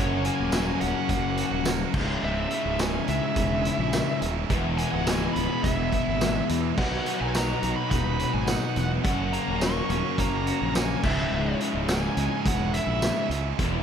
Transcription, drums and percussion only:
0.25 closed hi-hat medium
0.52 snare loud
0.52 closed hi-hat loud
0.52 tambourine loud
0.81 closed hi-hat medium
1.09 kick medium
1.09 closed hi-hat medium
1.37 closed hi-hat medium
1.65 snare loud
1.65 closed hi-hat loud
1.65 tambourine loud
1.94 kick loud
1.94 crash loud
2.51 closed hi-hat medium
2.79 snare loud
2.79 closed hi-hat loud
2.79 tambourine loud
3.08 closed hi-hat medium
3.36 kick medium
3.36 closed hi-hat loud
3.65 closed hi-hat medium
3.93 snare loud
3.93 closed hi-hat loud
3.93 tambourine loud
4.22 closed hi-hat medium
4.50 kick loud
4.50 closed hi-hat medium
4.78 closed hi-hat medium
5.07 snare loud
5.07 closed hi-hat loud
5.07 tambourine loud
5.36 closed hi-hat medium
5.64 kick medium
5.64 closed hi-hat loud
5.92 kick medium
5.92 closed hi-hat medium
6.21 snare loud
6.21 closed hi-hat loud
6.21 tambourine loud
6.49 closed hi-hat medium
6.78 kick loud
6.78 crash loud
7.06 closed hi-hat medium
7.35 snare loud
7.35 closed hi-hat loud
7.35 tambourine loud
7.63 closed hi-hat medium
7.91 kick medium
7.91 closed hi-hat loud
8.20 closed hi-hat medium
8.47 snare loud
8.47 closed hi-hat loud
8.47 tambourine loud
8.76 closed hi-hat medium
9.05 kick loud
9.05 closed hi-hat loud
9.33 closed hi-hat medium
9.61 snare loud
9.61 closed hi-hat loud
9.61 tambourine loud
9.90 closed hi-hat medium
10.18 kick medium
10.18 closed hi-hat loud
10.47 closed hi-hat medium
10.75 snare loud
10.75 closed hi-hat loud
10.75 tambourine loud
11.03 kick loud
11.03 crash loud
11.61 closed hi-hat medium
11.88 snare loud
11.88 closed hi-hat loud
11.88 tambourine loud
12.17 closed hi-hat loud
12.46 kick loud
12.46 closed hi-hat loud
12.74 closed hi-hat medium
13.02 snare loud
13.02 closed hi-hat loud
13.02 tambourine loud
13.31 closed hi-hat medium
13.59 kick loud
13.59 closed hi-hat loud

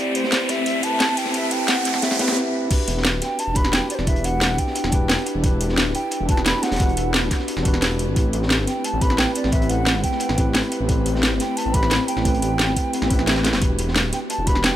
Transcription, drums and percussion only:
0.15 closed hi-hat medium
0.24 snare soft
0.32 snare loud
0.32 closed hi-hat medium
0.49 snare soft
0.49 closed hi-hat medium
0.49 closed hi-hat loud
0.66 closed hi-hat medium
0.83 kick medium
0.83 closed hi-hat medium
1.00 snare loud
1.00 closed hi-hat medium
1.09 kick loud
1.17 closed hi-hat loud
1.17 closed hi-hat medium
1.26 snare soft
1.34 kick loud
1.34 closed hi-hat medium
1.44 closed hi-hat soft
1.51 closed hi-hat loud
1.51 closed hi-hat medium
1.68 snare loud
1.68 closed hi-hat medium
1.85 snare soft
1.85 closed hi-hat medium
1.94 snare soft
1.94 snare medium
2.02 snare loud
2.02 closed hi-hat medium
2.11 snare loud
2.11 snare soft
2.11 closed hi-hat medium
2.19 kick loud
2.19 snare loud
2.19 closed hi-hat loud
2.19 closed hi-hat medium
2.27 snare medium
2.27 closed hi-hat medium
2.32 snare medium
2.32 closed hi-hat medium
2.71 kick loud
2.71 closed hi-hat medium
2.71 crash loud
2.88 closed hi-hat loud
2.88 closed hi-hat medium
2.97 snare soft
3.05 snare loud
3.05 closed hi-hat medium
3.22 snare soft
3.22 closed hi-hat loud
3.22 closed hi-hat medium
3.39 closed hi-hat medium
3.55 kick loud
3.55 closed hi-hat medium
3.65 snare medium
3.73 snare loud
3.73 closed hi-hat medium
3.90 closed hi-hat loud
3.90 closed hi-hat medium
3.99 snare soft
4.07 kick loud
4.07 closed hi-hat medium
4.16 closed hi-hat soft
4.24 closed hi-hat medium
4.41 snare loud
4.41 closed hi-hat medium
4.58 kick medium
4.58 closed hi-hat medium
4.67 snare soft
4.75 closed hi-hat medium
4.84 snare soft
4.84 snare medium
4.92 kick loud
4.92 closed hi-hat medium
5.09 snare loud
5.09 closed hi-hat medium
5.19 closed hi-hat soft
5.26 closed hi-hat medium
5.44 kick loud
5.44 closed hi-hat medium
5.61 closed hi-hat medium
5.69 snare soft
5.78 snare loud
5.78 closed hi-hat medium
5.95 closed hi-hat medium
6.11 closed hi-hat medium
6.29 kick loud
6.29 closed hi-hat medium
6.37 snare medium
6.46 snare loud
6.46 closed hi-hat medium
6.63 snare loud
6.63 closed hi-hat loud
6.63 closed hi-hat medium
6.72 snare medium
6.72 snare soft
6.72 closed hi-hat medium
6.76 snare medium
6.76 closed hi-hat medium
6.79 kick loud
6.79 closed hi-hat medium
6.89 closed hi-hat soft
6.97 closed hi-hat medium
7.14 snare loud
7.14 closed hi-hat medium
7.31 kick medium
7.31 snare soft
7.31 closed hi-hat medium
7.39 snare soft
7.48 closed hi-hat medium
7.57 snare soft
7.65 kick loud
7.65 closed hi-hat medium
7.74 snare medium
7.82 snare loud
7.82 closed hi-hat medium
7.91 closed hi-hat soft
7.99 closed hi-hat medium
8.16 kick loud
8.16 closed hi-hat medium
8.33 closed hi-hat medium
8.43 snare soft
8.50 snare loud
8.50 closed hi-hat medium
8.67 snare soft
8.67 closed hi-hat medium
8.84 closed hi-hat medium
9.01 kick loud
9.01 closed hi-hat medium
9.10 snare medium
9.18 snare loud
9.18 closed hi-hat medium
9.35 closed hi-hat medium
9.44 snare soft
9.52 kick loud
9.52 closed hi-hat medium
9.62 closed hi-hat soft
9.70 closed hi-hat medium
9.86 snare loud
9.86 closed hi-hat medium
10.04 kick medium
10.04 closed hi-hat medium
10.12 snare soft
10.20 closed hi-hat medium
10.29 snare soft
10.38 kick loud
10.38 closed hi-hat medium
10.54 snare loud
10.54 closed hi-hat medium
10.63 closed hi-hat soft
10.72 closed hi-hat medium
10.89 kick loud
10.89 closed hi-hat medium
11.06 closed hi-hat medium
11.15 snare soft
11.23 snare loud
11.23 closed hi-hat medium
11.40 snare soft
11.40 closed hi-hat loud
11.40 closed hi-hat medium
11.57 closed hi-hat medium
11.74 kick loud
11.74 closed hi-hat medium
11.83 snare medium
11.91 snare loud
11.91 closed hi-hat medium
12.08 closed hi-hat medium
12.17 snare soft
12.25 kick loud
12.25 closed hi-hat medium
12.34 closed hi-hat soft
12.42 closed hi-hat medium
12.59 snare loud
12.59 closed hi-hat medium
12.76 kick medium
12.76 closed hi-hat medium
12.93 closed hi-hat medium
13.02 snare medium
13.02 snare soft
13.10 kick loud
13.10 closed hi-hat medium
13.19 snare medium
13.27 snare loud
13.27 closed hi-hat medium
13.36 snare medium
13.36 closed hi-hat soft
13.44 snare medium
13.44 snare loud
13.44 closed hi-hat medium
13.53 snare medium
13.53 closed hi-hat medium
13.62 kick loud
13.62 closed hi-hat medium
13.79 closed hi-hat medium
13.88 snare soft
13.96 snare loud
13.96 closed hi-hat medium
14.12 snare soft
14.12 closed hi-hat medium
14.30 closed hi-hat medium
14.47 kick loud
14.47 closed hi-hat medium
14.55 snare medium
14.63 snare loud
14.63 closed hi-hat medium

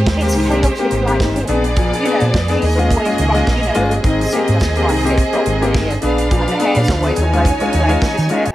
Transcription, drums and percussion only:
0.07 kick loud
0.07 snare loud
0.21 snare soft
0.21 closed hi-hat soft
0.34 open hi-hat medium
0.52 closed hi-hat soft
0.63 kick medium
0.63 closed hi-hat medium
0.78 closed hi-hat soft
0.91 closed hi-hat medium
1.07 closed hi-hat soft
1.20 kick loud
1.20 snare medium
1.36 closed hi-hat soft
1.47 closed hi-hat medium
1.64 closed hi-hat soft
1.76 kick loud
1.76 closed hi-hat medium
1.93 closed hi-hat soft
2.05 closed hi-hat medium
2.20 closed hi-hat soft
2.34 kick loud
2.34 snare loud
2.48 snare soft
2.48 closed hi-hat medium
2.62 open hi-hat medium
2.79 closed hi-hat soft
2.90 kick medium
2.90 closed hi-hat medium
3.05 closed hi-hat soft
3.18 closed hi-hat medium
3.35 closed hi-hat soft
3.47 kick loud
3.47 snare medium
3.63 closed hi-hat soft
3.75 closed hi-hat medium
3.91 closed hi-hat medium
4.04 kick loud
4.04 closed hi-hat medium
4.21 closed hi-hat medium
4.33 closed hi-hat medium
4.48 closed hi-hat soft
4.61 kick loud
4.61 snare loud
4.76 closed hi-hat soft
4.89 open hi-hat medium
5.06 closed hi-hat soft
5.18 kick medium
5.18 closed hi-hat medium
5.33 closed hi-hat soft
5.46 closed hi-hat medium
5.62 closed hi-hat soft
5.74 kick loud
5.74 snare medium
5.91 closed hi-hat soft
6.02 closed hi-hat medium
6.18 closed hi-hat medium
6.31 kick medium
6.31 closed hi-hat medium
6.48 closed hi-hat soft
6.60 closed hi-hat medium
6.75 closed hi-hat soft
6.88 kick loud
6.88 snare loud
7.03 snare soft
7.03 closed hi-hat medium
7.16 closed hi-hat medium
7.34 closed hi-hat soft
7.45 kick medium
7.45 closed hi-hat medium
7.60 closed hi-hat soft
7.73 closed hi-hat medium
7.89 closed hi-hat soft
8.02 kick loud
8.02 snare medium
8.17 closed hi-hat soft
8.29 closed hi-hat medium
8.46 closed hi-hat medium

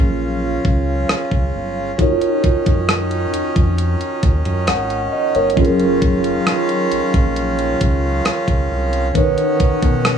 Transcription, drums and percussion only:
0.65 kick medium
1.09 cross-stick loud
1.31 kick medium
1.99 kick loud
1.99 closed hi-hat medium
2.21 closed hi-hat soft
2.44 kick medium
2.44 closed hi-hat medium
2.66 kick medium
2.66 closed hi-hat medium
2.89 cross-stick loud
2.89 closed hi-hat medium
3.11 closed hi-hat soft
3.34 closed hi-hat medium
3.56 kick medium
3.56 closed hi-hat soft
3.78 closed hi-hat medium
4.01 closed hi-hat soft
4.23 kick medium
4.23 closed hi-hat medium
4.45 closed hi-hat soft
4.67 cross-stick loud
4.67 closed hi-hat medium
4.90 closed hi-hat soft
5.35 closed hi-hat soft
5.50 closed hi-hat soft
5.57 kick loud
5.65 closed hi-hat soft
5.80 closed hi-hat soft
6.02 kick medium
6.02 closed hi-hat medium
6.24 closed hi-hat medium
6.47 cross-stick loud
6.47 closed hi-hat medium
6.69 closed hi-hat soft
6.92 closed hi-hat medium
7.14 kick medium
7.14 closed hi-hat soft
7.36 closed hi-hat medium
7.59 closed hi-hat soft
7.81 kick medium
7.81 closed hi-hat medium
8.25 cross-stick loud
8.25 closed hi-hat medium
8.48 kick medium
8.48 closed hi-hat soft
8.93 closed hi-hat medium
9.15 kick loud
9.15 closed hi-hat medium
9.38 closed hi-hat medium
9.60 kick medium
9.60 closed hi-hat medium
9.82 kick medium
9.82 closed hi-hat medium
10.05 cross-stick loud
10.05 closed hi-hat medium

